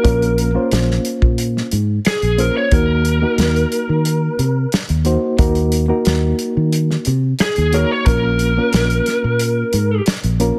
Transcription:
0.00 0.50 A#3 medium
0.00 0.50 C#4 medium
0.00 0.68 A#4 medium
0.04 0.56 A#1 medium
0.04 0.50 F4 medium
0.04 0.50 A#4 medium
0.04 kick loud
0.04 closed hi-hat medium
0.22 closed hi-hat soft
0.38 closed hi-hat medium
0.54 1.75 A#3 medium
0.54 1.75 C#4 medium
0.54 1.75 F4 medium
0.54 1.75 C5 medium
0.71 0.98 A#1 medium
0.71 snare medium
0.71 closed hi-hat medium
0.91 snare soft
1.05 closed hi-hat medium
1.22 1.60 A#2 medium
1.22 kick medium
1.38 closed hi-hat medium
1.57 snare soft
1.71 1.98 G#2 medium
1.71 closed hi-hat medium
2.05 2.39 G#4 medium
2.05 snare loud
2.05 closed hi-hat medium
2.22 2.48 A#1 medium
2.22 closed hi-hat soft
2.37 2.68 A#3 medium
2.37 2.68 C#4 medium
2.37 2.69 F4 medium
2.37 2.56 A#4 medium
2.37 2.69 C5 medium
2.37 closed hi-hat medium
2.57 2.73 C#5 medium
2.71 3.23 D#2 medium
2.71 3.17 A#3 medium
2.71 3.18 D#4 medium
2.71 3.18 F#4 medium
2.71 3.18 A#4 medium
2.71 4.69 A#4 medium
2.71 kick loud
2.71 closed hi-hat medium
3.05 closed hi-hat medium
3.22 4.42 A#3 medium
3.22 4.42 D#4 medium
3.22 4.43 F#4 medium
3.22 4.43 A#4 medium
3.38 3.64 D#2 medium
3.38 snare loud
3.38 closed hi-hat medium
3.56 closed hi-hat soft
3.72 closed hi-hat medium
3.89 4.28 D#3 medium
4.05 closed hi-hat medium
4.39 4.65 C3 medium
4.39 closed hi-hat medium
4.72 snare loud
4.72 closed hi-hat medium
4.89 5.16 D#2 medium
4.89 closed hi-hat soft
5.05 5.36 A#3 medium
5.05 5.36 D#4 medium
5.05 5.36 F#4 medium
5.05 5.36 C5 medium
5.05 closed hi-hat medium
5.38 5.90 D#2 medium
5.38 5.84 A#3 medium
5.38 5.85 D#4 medium
5.38 5.85 F#4 medium
5.38 5.85 A#4 medium
5.38 kick loud
5.38 closed hi-hat medium
5.55 closed hi-hat soft
5.72 closed hi-hat medium
5.88 7.09 A#3 medium
5.88 7.09 D#4 medium
5.88 7.09 F#4 medium
5.88 7.10 A#4 medium
6.05 6.32 D#2 medium
6.05 snare loud
6.05 closed hi-hat medium
6.39 closed hi-hat medium
6.57 6.95 D#3 medium
6.73 closed hi-hat medium
6.91 snare soft
7.05 7.33 C3 medium
7.05 closed hi-hat medium
7.39 7.73 G#4 medium
7.39 snare loud
7.39 closed hi-hat medium
7.56 7.83 D#2 medium
7.56 closed hi-hat soft
7.72 8.03 A#3 medium
7.72 8.03 D#4 medium
7.72 8.04 F#4 medium
7.72 7.91 A#4 medium
7.72 8.04 C#5 medium
7.72 closed hi-hat medium
7.91 8.06 C#5 medium
8.06 8.58 A#1 medium
8.06 8.52 A#3 medium
8.06 8.52 C#4 medium
8.06 8.52 F4 medium
8.06 10.03 A#4 medium
8.06 8.53 A#4 medium
8.06 kick loud
8.06 closed hi-hat medium
8.39 closed hi-hat medium
8.57 9.77 A#3 medium
8.57 9.77 C#4 medium
8.57 9.77 F4 medium
8.57 9.78 A#4 medium
8.73 8.99 A#1 medium
8.73 snare loud
8.73 closed hi-hat medium
8.90 closed hi-hat soft
9.06 snare soft
9.06 closed hi-hat medium
9.24 9.62 A#2 medium
9.39 closed hi-hat medium
9.73 9.99 G#2 medium
9.73 closed hi-hat medium
10.06 snare loud
10.06 closed hi-hat medium
10.24 10.50 A#1 medium
10.24 closed hi-hat soft
10.40 10.59 A#3 medium
10.40 10.59 C#4 medium
10.40 10.59 F4 medium
10.40 10.59 A#4 medium
10.40 closed hi-hat medium

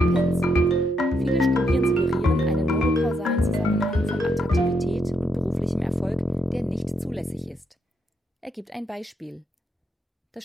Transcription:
0.00 0.88 F1 loud
0.00 0.28 F3 medium
0.00 0.14 D#4 medium
0.00 0.41 F4 medium
0.00 calabash thump medium
0.16 0.56 D5 medium
0.43 0.54 F4 medium
0.43 calabash click soft
0.56 0.84 F4 medium
0.56 calabash thump medium
0.71 1.12 C5 medium
0.98 1.27 C4 medium
0.98 1.40 D5 medium
0.98 calabash click medium
1.11 1.99 C2 loud
1.11 calabash thump medium
1.27 1.68 C5 medium
1.40 1.68 C4 medium
1.56 1.97 A#4 medium
1.56 calabash click medium
1.68 1.82 F4 medium
1.68 calabash thump medium
1.84 2.12 F4 medium
1.96 2.20 F1 medium
1.96 2.41 G4 medium
2.13 calabash click soft
2.24 3.14 D#2 medium
2.24 2.53 D#3 medium
2.24 2.67 D#4 medium
2.24 calabash thump medium
2.24 calabash click soft
2.39 2.81 C5 medium
2.55 calabash click soft
2.68 2.80 D#4 medium
2.68 calabash click soft
2.81 3.09 D#4 medium
2.81 calabash thump medium
2.81 calabash click soft
2.96 3.37 A#4 medium
3.11 calabash click soft
3.25 3.38 A#3 medium
3.25 3.54 C5 medium
3.25 calabash click medium
3.38 3.82 G#1 medium
3.38 calabash thump medium
3.38 calabash click soft
3.54 3.94 D#5 medium
3.65 3.94 G#3 medium
3.81 4.22 D5 medium
3.81 calabash click medium
3.93 4.19 G1 medium
3.93 4.07 G#4 medium
3.93 calabash thump medium
4.09 4.38 G#4 medium
4.09 calabash click soft
4.20 4.48 F1 medium
4.20 4.65 A#4 medium
4.40 calabash click soft
4.49 7.52 F1 medium
4.49 8.26 F3 medium
4.49 8.28 F4 medium
4.49 calabash thump medium
4.57 8.30 F5 medium

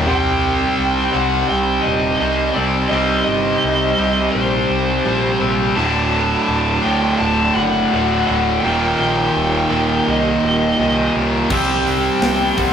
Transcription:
0.07 0.65 C2 medium
0.07 1.16 C3 medium
0.07 5.73 C3 medium
0.07 5.73 G3 medium
0.07 1.14 G3 medium
0.07 5.73 C4 medium
0.07 1.13 C4 loud
0.07 5.73 D#4 medium
0.07 1.13 G5 loud
0.78 1.07 C2 medium
1.13 1.43 C2 loud
1.13 2.18 C3 medium
1.13 2.18 G3 medium
1.13 2.18 C4 medium
1.13 1.48 F#5 loud
1.49 1.78 C2 loud
1.49 1.85 G5 loud
1.81 2.16 D#5 loud
1.86 2.14 D#1 loud
2.17 2.89 C3 medium
2.17 2.53 D#5 medium
2.21 2.49 C2 loud
2.21 2.90 G3 medium
2.21 2.90 C4 medium
2.53 2.85 C2 medium
2.53 2.89 C3 medium
2.53 2.89 G3 medium
2.53 2.89 C4 medium
2.53 2.88 D5 medium
2.89 3.20 C2 loud
2.89 3.96 C3 medium
2.89 3.96 G3 loud
2.89 3.22 D#5 loud
2.93 3.97 C4 loud
3.23 4.31 D#5 loud
3.27 3.56 G1 medium
3.64 3.92 C2 medium
3.98 4.27 C2 medium
3.98 5.04 C3 medium
3.98 5.04 G3 medium
3.98 5.03 C4 medium
4.32 4.63 A#1 medium
4.32 5.36 C5 medium
4.69 4.98 C2 medium
5.05 5.34 A#1 medium
5.05 5.74 C3 medium
5.05 5.75 G3 medium
5.05 5.76 C4 medium
5.40 5.70 A#1 loud
5.40 5.76 C3 medium
5.40 5.75 G3 medium
5.40 5.74 C4 medium
5.75 6.34 D1 loud
5.75 6.81 D2 medium
5.75 6.82 A2 loud
5.75 8.60 D3 medium
5.75 6.81 D3 loud
5.75 8.60 F#3 medium
5.75 8.60 A3 medium
5.75 8.59 D4 medium
5.75 6.83 A5 loud
6.48 6.77 D1 loud
6.82 7.13 D2 medium
6.82 7.90 D2 medium
6.82 7.89 A2 medium
6.82 7.88 D3 medium
6.82 7.18 G5 loud
7.19 7.49 D1 loud
7.19 7.52 A5 loud
7.54 7.85 F#1 loud
7.54 7.92 F#5 medium
7.92 8.21 D1 medium
7.92 8.61 D2 medium
7.92 8.62 A2 medium
7.92 8.62 D3 medium
7.92 8.26 F#5 medium
8.28 8.57 D1 medium
8.28 8.62 D2 medium
8.28 8.62 A2 medium
8.28 8.61 D3 medium
8.28 8.60 F#5 loud
8.61 8.93 D#1 loud
8.61 9.68 D#2 medium
8.61 9.69 A#2 loud
8.61 11.47 D#3 medium
8.61 11.47 A#3 medium
8.61 12.72 D#4 medium
8.61 11.47 G4 medium
8.61 8.97 G5 loud
8.66 9.69 D#3 loud
8.98 9.28 A#1 medium
8.98 10.09 G5 loud
9.36 9.64 D#1 medium
9.70 10.00 D#1 medium
9.70 10.77 D#2 medium
9.70 10.76 A#2 medium
9.70 10.76 D#3 medium
10.08 10.36 C2 medium
10.08 11.12 D#5 medium
10.43 10.72 D#1 loud
10.78 11.08 C2 medium
10.78 11.48 D#2 medium
10.78 11.48 A#2 medium
10.78 11.49 D#3 medium
11.15 11.44 C2 medium
11.15 11.49 D#2 medium
11.15 11.49 A#2 medium
11.15 11.48 D#3 medium
11.50 12.08 C2 medium
11.50 12.72 C3 medium
11.50 12.59 C3 medium
11.50 12.72 G3 medium
11.50 12.58 G3 loud
11.50 12.72 C4 medium
11.50 12.56 C4 loud
11.50 12.58 G5 loud
11.50 kick loud
11.50 crash loud
11.87 open hi-hat medium
12.21 12.50 C2 medium
12.21 snare loud
12.21 open hi-hat medium
12.57 12.72 C2 medium
12.57 12.72 C3 medium
12.57 12.72 G3 medium
12.57 12.72 C4 medium
12.57 12.72 F#5 medium
12.57 kick medium
12.57 open hi-hat medium

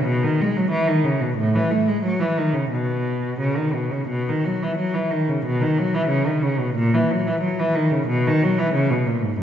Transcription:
0.05 0.22 B2 medium
0.23 0.39 D#3 medium
0.41 0.56 G#3 medium
0.57 0.72 F#3 medium
0.71 0.87 E3 medium
0.87 1.04 D#3 soft
1.04 1.20 C#3 soft
1.21 1.37 B2 soft
1.37 1.53 A2 medium
1.55 1.70 E3 medium
1.71 1.87 A3 soft
1.88 2.04 G#3 soft
2.03 2.20 F#3 medium
2.20 2.37 E3 soft
2.38 2.55 D#3 soft
2.54 2.71 C#3 soft
2.70 3.39 B2 soft
3.40 3.57 C#3 soft
3.56 3.74 D#3 soft
3.74 3.92 B2 soft
3.91 4.09 C#3 soft
4.08 4.26 B2 medium
4.29 4.45 D#3 soft
4.45 4.61 F#3 soft
4.62 4.79 E3 soft
4.78 4.94 F#3 soft
4.94 5.11 E3 soft
5.11 5.28 D#3 soft
5.29 5.45 C#3 soft
5.45 5.61 B2 medium
5.61 5.78 D#3 soft
5.78 5.95 F#3 soft
5.94 6.11 E3 medium
6.09 6.26 C#3 medium
6.26 6.43 D#3 soft
6.42 6.60 C#3 soft
6.59 6.77 B2 soft
6.75 6.93 A#2 medium
6.94 7.10 E3 soft
7.11 7.27 F#3 soft
7.27 7.43 E3 soft
7.41 7.58 F#3 medium
7.60 7.77 E3 soft
7.75 7.93 D#3 soft
7.91 8.10 C#3 soft
8.07 8.26 B2 medium
8.27 8.44 D#3 medium
8.43 8.60 F#3 medium
8.59 8.76 E3 medium
8.74 8.91 C#3 medium
8.91 9.08 B2 soft
9.07 9.24 A#2 soft
9.22 9.39 G#2 soft
9.38 9.42 F#2 medium

